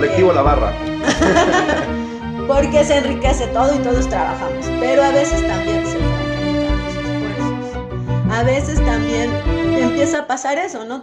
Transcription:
Already playing: E4 E5
0.10 G2 B4 G5
0.29 G2 G4 D5
0.45 D#2 D#4 A#4 D#5, taiko
0.64 D#2 G4 D#5
0.82 D#2 A#4 G5
0.99 D#2 G4 D#5
1.15 D#2 D#4 A#4, taiko
1.33 D#2 G4 D#5
1.51 D#2 A#4 G5
1.68 D#2 G4 D#5
1.85 D#2 A#3 D#4 A#4
2.20 D#2 A#3 A#4 G5
2.37 D#2 G4 D#5
2.54 D#2 D#4 A#4, taiko
2.73 D#2 G4 D#5
2.90 D#2 A#4 G5
3.07 D#2 G4 D#5
3.24 C2 C4 E4 G4 C5, taiko
3.42 C2 G4 C5
3.59 C2 C5 E5
3.76 C2 G4 C5
3.92 C2 E4 G4, taiko
4.09 C2 G4 C5
4.28 C2 C5 E5
4.45 C2 G4 C5
4.62 C2 E4 G4 E5
4.97 C2 C5 E5
5.14 C2 G4 C5
5.30 C2 E4 G4, taiko
5.48 C2 G4 C5
5.66 C2 C5 E5
5.83 C2 G4 C5
5.99 B1 D4 B4 D5, taiko
6.18 B1 F#4 D5
6.35 B1 B4 F#5
6.52 B1 F#4 D5
6.69 B1 D4 B4, taiko
6.86 B1 F#4 D5
7.04 B1 B4 F#5
7.21 B1 F#4 D5
7.37 B1 B3 D4 B4
7.73 B1 B4 F#5
7.90 B1 F#4 D5
8.07 B1 D4 B4, taiko high
8.24 B1 F#4 D5, taiko high
8.42 B1 B4 F#5, taiko mid
8.59 B1 F#4 D5, taiko low
8.76 G1 D4 B4 D5, taiko
8.94 G1 G4 D5
9.11 G1 B4 G5
9.29 G1 G4 D5
9.46 G1 D4 E4 B4 E5, taiko
9.62 G1 G4 D5
9.80 G1 B4 G5
9.97 G1 G4 D5

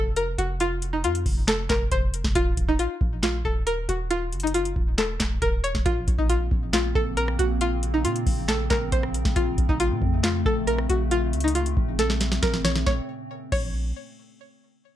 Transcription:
Already playing: F1 A4
0.16 A#4, closed hi-hat
0.38 F1 F#4, closed hi-hat
0.60 F4, closed hi-hat
0.82 closed hi-hat
0.93 D#4
1.04 F2 F4, closed hi-hat
1.15 closed hi-hat
1.26 F1, kick, open hi-hat
1.48 A4, snare, clap, closed hi-hat
1.69 F1 A#4, kick, snare, clap, closed hi-hat
1.92 F1 C5, kick, closed hi-hat
2.14 closed hi-hat
2.24 F1, kick, snare
2.35 D#1 F4, kick, closed hi-hat
2.57 D#1, kick, closed hi-hat
2.68 D#4, kick
2.79 F4, closed hi-hat
3.01 A#1, kick
3.23 F4, snare, clap, closed hi-hat
3.45 D#1 A4, kick
3.67 A#4, closed hi-hat
3.89 D#1 F#4, closed hi-hat
4.11 F4, closed hi-hat
4.33 F#1, closed hi-hat
4.40 D#4, closed hi-hat
4.47 closed hi-hat
4.54 F4, closed hi-hat
4.65 closed hi-hat
4.76 D#1, kick
4.98 A4, snare, clap, closed hi-hat
5.20 D#1, kick, snare, clap, closed hi-hat
5.42 D#1 A#4, kick, closed hi-hat
5.64 C#5, closed hi-hat
5.75 D#1, kick, snare
5.86 A#1 C#3 A#3 C4 F4, kick, closed hi-hat
6.08 A#1, kick, closed hi-hat
6.18 D#4, kick
6.29 F4, closed hi-hat
6.51 A#1, kick
6.73 F4, snare, clap, closed hi-hat
6.95 A#1 A4, kick
7.17 A#4, closed hi-hat
7.28 cross-stick
7.39 A#1 F#4, closed hi-hat
7.61 F4, closed hi-hat
7.83 closed hi-hat
7.94 D#4
8.05 A#2 F4, closed hi-hat
8.16 closed hi-hat
8.27 A#1, kick, open hi-hat
8.48 A4, snare, clap, closed hi-hat
8.70 A#1 A#4, kick, snare, clap, closed hi-hat
8.92 A#1 C5, kick, closed hi-hat
9.03 cross-stick
9.14 closed hi-hat
9.25 A#1, kick, snare
9.36 A#1 A3 F4, kick, closed hi-hat
9.58 A#1, kick, closed hi-hat
9.69 A#1 D#4, kick
9.80 F4, closed hi-hat
9.91 A#2
10.02 F2, kick
10.24 F4, snare, clap, closed hi-hat
10.46 A#1 A4, kick
10.67 A#4, closed hi-hat
10.78 cross-stick
10.89 A#1 F#4, closed hi-hat
11.11 F4, closed hi-hat
11.33 C#2, closed hi-hat
11.40 D#4, closed hi-hat
11.48 closed hi-hat
11.55 F4, closed hi-hat
11.66 closed hi-hat
11.77 A#1, kick
11.99 A4, snare, closed hi-hat
12.10 snare
12.21 snare, closed hi-hat
12.32 snare
12.43 A#1 A#4, kick, snare, closed hi-hat
12.54 snare
12.64 C#5, snare, closed hi-hat
12.76 snare
12.86 A#1 C#5, kick, snare
13.52 A#1 C#5, kick, crash

